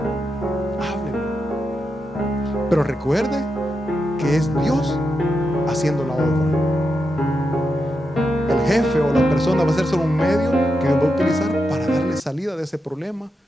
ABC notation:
X:1
M:6/8
L:1/8
Q:3/8=59
K:Db
V:1 name="Grand piano"
D,, [FAd]3 [FAd]2 | D,, [GAc]3 [GAc]2 | D,, [FAd]3 [FAd]2 | F,, [FAd]3 [FAd]2 |
[K:Ebdor] D,, [FBf]2 E,, [GBb]2 | F,, [F=Af]2 G,, [Be]2 |]
V:2 name="Grand piano" clef=bass
A, G, A, B,3 | A,3 A,2 F, | E, D, E, F,3 | E,3 D, z2 |
[K:Ebdor] B, A, B, C3 | D C D E2 C |]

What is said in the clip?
Háblelo. Pero recuerde que es Dios haciendo la obra. El jefe o la persona va a ser solo un medio que Dios va a utilizar para darle salida de ese problema